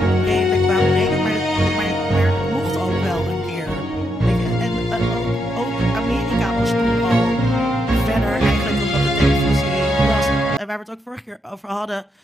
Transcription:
0.00 F#1 F#2 C#3 A#3 F#4 A#4 C#5 F#5 A#5
0.27 F#1 F#2 A#4
0.52 F#1 F#2 F#4 A#4
0.78 F#1 F#2 A#4 C#5
1.05 F#1 F#2 D#4 A#4 D#5
1.56 F#1 F#2 A#4 C#5
1.83 F#1 F#2 A#4
2.09 F#1 F#2 C#4 A#4 C#5
2.36 F#1 F#2 A#4
2.60 F#1 F#2 D#4 F#4 A#4
2.65 D#5
2.74 F4 F5
2.87 F#1 F#2 F#4 A#4 C#5 F#5
3.00 G#4 G#5
3.13 F#1 F#2 F4 A#4
3.18 F5
3.26 F#4 F#5
3.41 F4 F5
3.53 D#4
3.57 D#5
3.66 F#1 F#2 C#4 A#4 C#5
3.82 D#4 D#5
3.94 F#1 F#2 A#4
4.01 C#4 C#5
4.19 A#1 A#2 C#3 A#3 F4 A#4 C#5 F5 A#5
4.23 F5
4.47 A#1 A#2 A#4
4.73 A#1 A#2 F4 A#4
4.99 A#1 A#2 A#4 C#5
5.25 A#1 A#2 C#4 A#4 C#5
5.78 A#1 A#2 A#4 C#5
6.04 A#1 A#2 A#4
6.31 A#1 A#2 A#3 A#4 C#5
6.58 A#1 A#2 A#4
6.83 A#1 A#2 F4 A#4
7.10 A#1 A#2 A#4 C#5
7.36 A#1 A#2 C4 A#4 C5
7.88 A#1 A#2 C4 A#4 C5 C#5
8.07 C#4 C#5
8.14 A#1 A#2 A#4
8.23 C4 C5
8.39 C#2 C#3 G#3 F4 G#4 C#5 F5
8.67 C#2 C#3 G#4
8.93 C#2 C#3 F4 G#4
9.19 C#2 C#3 G#4 C#5
9.45 C#2 C#3 C#4 G#4 C#5
9.99 C#2 C#3 G#4 C#5
10.25 C#2 C#3 G#4
10.50 C#2 C#3 G#3 G#4 C#5

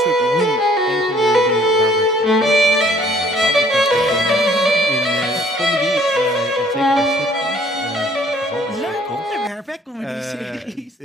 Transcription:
Already playing: B4
0.40 A4
0.60 G#4
0.77 F#4
1.15 A4
1.34 B4
1.52 A4
2.26 A3
2.43 D5
2.81 E5
3.00 F#5
3.35 E5
3.55 D5
3.71 C#5
3.90 B4
4.08 E5
4.29 D5
4.47 C#5
4.65 D5
5.05 E5
5.22 F#5
5.60 E5
5.79 D5
5.97 C#5
6.16 B4
6.35 C#5
6.56 B4
6.76 C#4
6.97 D5
7.35 E5
7.55 F#5
7.94 E5
8.15 D5
8.33 C#5
8.54 B4
8.74 A4
8.93 G#4
9.14 G#4

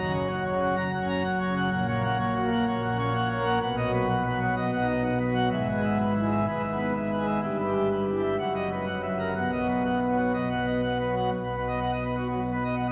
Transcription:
Already playing: F#1 F#2 A#5
0.06 C#3
0.14 C#5
0.30 F#5
0.45 C#5
0.53 C#3
0.61 F#5
0.76 F#1 F#2 A#5
0.93 F#5
1.01 C#4
1.09 A#5
1.24 F#5
1.40 C#5
1.48 C#3
1.56 F#5
1.72 A#1 A#2 F#5
1.88 C#5
1.96 A#3
2.04 F#5
2.20 C#5
2.35 F#4
2.44 A#3
2.52 F#5
2.68 A#1 A#2 C#5
2.83 F#5
2.91 C#4
2.99 C#5
3.14 F#5
3.30 C#5
3.39 A#3
3.46 F#5
3.61 B1 B2 F#5
3.77 D#5
3.85 F#3
3.93 B4
4.09 F#5
4.24 B4
4.32 F#3
4.41 F#5
4.56 B1 B2 D#5
4.73 F#5
4.81 D#4
4.88 D#5
5.04 F#5
5.20 B4
5.27 F#3
5.35 F#5
5.51 G#1 G#2 E5
5.68 B4
5.76 G#3
5.84 E5
6.00 B4
6.15 E4
6.23 G#3
6.32 E5
6.48 G#1 G#2 B4
6.64 E5
6.72 B3
6.80 B4
6.96 E5
7.12 B4
7.19 G#3
7.27 E5
7.43 G1 G2 E5
7.59 B4
7.67 G3
7.75 E5
7.91 B4
8.07 E4
8.15 G3
8.23 E5
8.39 F#1 F#2 F#5
8.55 D#5
8.71 B4
8.87 F#1 F#2 F#5
9.03 E5
9.19 A#4
9.36 B1 B2 F#5
9.52 D#5
9.61 F#3
9.68 B4
9.85 F#5
10.02 B4
10.10 F#3
10.18 F#5
10.34 B1 B2 D#5
10.50 F#5
10.59 B3
10.66 D#5
10.83 F#5
10.99 B4
11.08 F#3
11.16 F#5
11.32 B1 B2
11.44 B3
11.56 B4
11.68 D#5
11.81 F#5
11.93 D#5
12.04 B4
12.16 F#4
12.28 F#3
12.40 B3
12.53 B4
12.64 D#5
12.76 F#5
12.88 D#5

